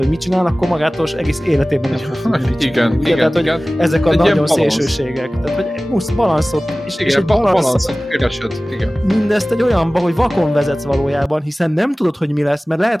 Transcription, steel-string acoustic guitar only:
0.00 2.43 A#3 medium
0.00 0.32 F4 medium
0.00 0.36 G4 medium
0.33 1.23 F4 medium
0.64 1.54 D5 medium
0.93 1.83 G4 medium
1.24 2.51 F4 medium
1.54 2.13 D5 medium
1.84 3.35 G4 medium
2.14 2.78 D5 medium
2.43 4.86 A#3 medium
2.75 3.65 D#4 medium
3.05 3.95 D5 medium
3.36 4.25 G4 medium
3.66 4.93 D#4 medium
3.96 4.55 D5 medium
4.26 4.93 G4 medium
4.56 5.47 D5 medium
4.86 7.29 A#3 medium
5.17 6.08 F4 medium
5.47 6.37 D5 medium
5.78 6.67 A4 medium
6.08 7.59 F4 medium
6.37 6.54 C5 medium
6.54 6.98 D5 medium
6.68 7.35 A4 medium
6.99 7.36 D5 medium
7.29 9.70 A#3 medium
7.59 8.49 F4 medium
7.90 8.78 C5 medium
8.19 9.09 G4 medium
8.50 10.00 F4 medium
8.80 9.39 C5 medium
9.10 10.03 G4 medium
9.41 9.77 C5 medium
9.71 11.26 A#3 medium
10.00 10.90 F4 medium
10.31 11.21 D5 medium
10.61 11.26 G4 medium
10.92 11.26 F4 medium
11.22 11.26 D5 medium

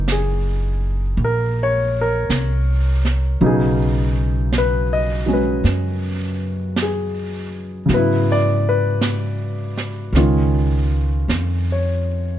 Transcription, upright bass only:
0.00 1.14 F#1 medium
1.17 2.25 A#1 medium
2.30 3.36 C2 medium
3.41 5.60 B1 medium
5.64 7.85 F#2 medium
7.89 10.11 G#2 medium
10.13 11.24 C#2 medium
11.28 12.38 F2 medium

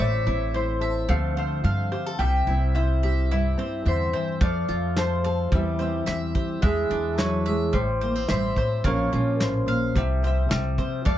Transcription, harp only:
0.00 0.55 C5 medium
0.00 1.86 D5 medium
0.55 2.53 C5 medium
1.10 1.38 F5 medium
1.38 2.81 F5 medium
2.19 3.74 G5 medium
2.75 3.32 E5 medium
3.32 5.04 E5 medium
3.88 4.98 C5 medium
4.43 6.28 D5 medium
4.98 6.96 C5 medium
5.55 5.82 E5 medium
5.82 6.62 E5 medium
6.62 8.34 E5 medium
7.18 7.80 C#5 medium
7.74 8.30 C5 medium
8.30 8.91 C5 medium
8.85 9.48 C#5 medium
9.42 11.17 C5 medium
9.98 10.26 E5 medium
10.27 11.17 E5 medium
11.07 11.17 D5 loud

